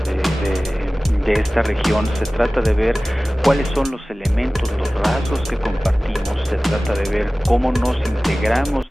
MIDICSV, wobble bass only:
0, 0, Header, 1, 2, 480
1, 0, Start_track
1, 0, Tempo, 400000
1, 1265, Time_signature, 4, 2, 24, 8
1, 10590, End_track
2, 0, Start_track
2, 0, Title_t, "Wobble bass"
2, 0, Program_c, 0, 39
2, 0, Note_on_c, 0, 36, 98
2, 285, Note_off_c, 0, 36, 0
2, 303, Note_on_c, 0, 36, 100
2, 765, Note_off_c, 0, 36, 0
2, 783, Note_on_c, 0, 29, 98
2, 1245, Note_off_c, 0, 29, 0
2, 1264, Note_on_c, 0, 29, 99
2, 1725, Note_off_c, 0, 29, 0
2, 1744, Note_on_c, 0, 36, 96
2, 2205, Note_off_c, 0, 36, 0
2, 2224, Note_on_c, 0, 36, 100
2, 2685, Note_off_c, 0, 36, 0
2, 2704, Note_on_c, 0, 29, 101
2, 3165, Note_off_c, 0, 29, 0
2, 3185, Note_on_c, 0, 29, 95
2, 3646, Note_off_c, 0, 29, 0
2, 3665, Note_on_c, 0, 36, 98
2, 4126, Note_off_c, 0, 36, 0
2, 4145, Note_on_c, 0, 29, 102
2, 4606, Note_off_c, 0, 29, 0
2, 5105, Note_on_c, 0, 29, 95
2, 5566, Note_off_c, 0, 29, 0
2, 5584, Note_on_c, 0, 36, 98
2, 6045, Note_off_c, 0, 36, 0
2, 6063, Note_on_c, 0, 36, 103
2, 6525, Note_off_c, 0, 36, 0
2, 6543, Note_on_c, 0, 29, 104
2, 7005, Note_off_c, 0, 29, 0
2, 7024, Note_on_c, 0, 29, 97
2, 7485, Note_off_c, 0, 29, 0
2, 7503, Note_on_c, 0, 36, 97
2, 7965, Note_off_c, 0, 36, 0
2, 7983, Note_on_c, 0, 36, 99
2, 8445, Note_off_c, 0, 36, 0
2, 8463, Note_on_c, 0, 29, 104
2, 8925, Note_off_c, 0, 29, 0
2, 8944, Note_on_c, 0, 29, 100
2, 9405, Note_off_c, 0, 29, 0
2, 9423, Note_on_c, 0, 36, 100
2, 9885, Note_off_c, 0, 36, 0
2, 9905, Note_on_c, 0, 36, 100
2, 10366, Note_off_c, 0, 36, 0
2, 10384, Note_on_c, 0, 29, 97
2, 10590, Note_off_c, 0, 29, 0
2, 10590, End_track
0, 0, End_of_file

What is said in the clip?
de, de, esta región, se trata de ver cuáles son los elementos, los rasgos que compartimos, se trata de ver cómo nos integramos